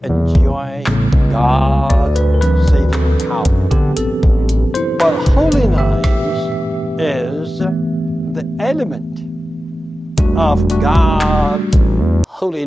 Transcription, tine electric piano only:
0.87 C#3 G3 B3
1.90 F#4 D5
2.16 D4 B4
2.34 A#4
2.41 E3 F#3 C4 D4 B4
2.93 C4 A4
3.71 B3 G4
3.97 C4 A4
4.74 E4 C5
5.00 D4 B4
5.52 E3 A3 B3
5.78 G4 E5
6.04 G4 E5
7.59 E3 A3 B3
10.18 G3 A3 D4 F#4
10.69 G3 A3 D4 F#4

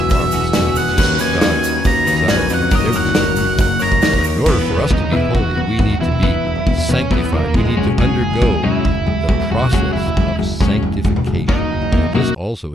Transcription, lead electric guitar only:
0.11 E5
0.77 F#5
1.21 G#5
1.87 A#5
2.30 G#5
2.54 F#5
2.75 D#5
2.96 F#5
3.61 F#5
3.82 A#5
4.49 B3
4.93 D#4
5.16 E4
5.35 F#4
6.01 E4
6.92 C#4
7.13 B3
7.34 A#3
7.56 G#3
8.01 G#4
8.64 E4
9.52 F#4
9.73 F#4
9.93 E4
11.48 D#4
12.15 F#4

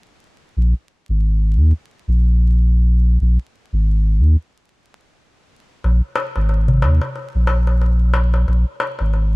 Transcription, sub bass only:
0.57 A#1
1.09 G#1
1.56 D#2
2.08 A#1
3.21 A#1
3.73 G#1
4.19 D#2
5.84 A#1
6.36 G#1
6.83 D#2
7.35 A#1
8.48 A#1
9.00 G#1

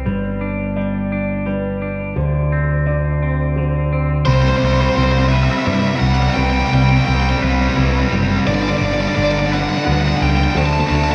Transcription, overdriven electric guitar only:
4.25 C5
4.33 C5
4.42 C5
4.49 C5
4.56 C5
4.65 C5
4.73 C5
4.81 C5
4.89 C5
4.96 C5
5.03 C5
5.12 C5
5.18 C5
5.29 E5
5.36 E5
5.44 E5
5.52 E5
5.58 E5
5.66 E5
5.73 E5
5.80 E5
5.88 E5
5.96 E5 F#5
6.07 F#5
6.15 F#5
6.22 F#5
6.30 F#5
6.34 G5
6.43 G5
6.50 G5
6.56 G5
6.66 G5
6.74 G5
6.82 G5
6.89 G5
6.97 G5
7.05 G5
7.13 G5
7.20 G5
7.29 G5
8.47 D5
8.55 D5
8.62 D5
8.69 D5
8.77 D5
8.85 D5
8.94 D5
9.01 D5
9.08 D5
9.15 D5
9.24 D5
9.31 D5
9.39 D5
9.47 D5
9.53 F#5
9.60 F#5
9.69 F#5
9.77 F#5
9.85 F#5
9.92 F#5
10.00 F#5
10.08 F#5
10.17 F#5
10.22 G5
10.30 G5
10.36 G5
10.44 G5
10.51 G5
10.57 A5
10.66 A5
10.73 A5
10.80 A5
10.89 A5
10.95 A5
11.04 A5

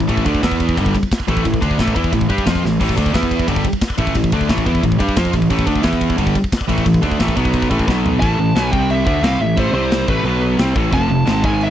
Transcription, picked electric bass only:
0.09 A1
0.26 D2
0.43 E2
0.78 G1
1.28 A1
1.45 A1
1.62 D2
1.79 A1
1.96 E2
2.12 A1
2.30 G2
2.46 F2
2.64 A1
2.80 A1
2.98 D2
3.14 E2
3.48 G1
3.99 A1
4.15 A1
4.33 D2
4.50 A1
4.66 E2
4.83 A1
5.00 G2
5.16 F2
5.33 A1
5.50 A1
5.67 D2
5.83 E2
6.18 G1
6.69 A1
6.86 A1
7.03 D2
7.20 A1
7.37 B1
7.71 A1
7.87 B1
8.22 A1
8.39 A1
8.55 B1
8.72 C2
9.06 D2
9.22 C2
9.40 A1
9.58 A1
9.72 C2
10.08 A1
10.23 B1
10.58 C2
10.75 A1
10.92 F1
11.10 F1
11.27 G#1
11.44 G#1

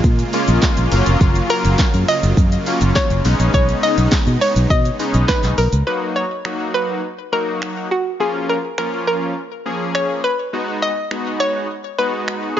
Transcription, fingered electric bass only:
0.04 A#2
0.48 A#1
0.77 A#1
0.92 F#1
1.06 F1
1.21 F#1
1.65 F#1
1.94 F#2
2.23 F#1
2.37 F#2
2.81 F#1
3.10 F#1
3.25 B1
3.39 A#1
3.54 B1
3.98 B1
4.27 B2
4.56 B1
4.70 B2
5.14 B1
5.43 B1
5.58 B1
5.72 C#2

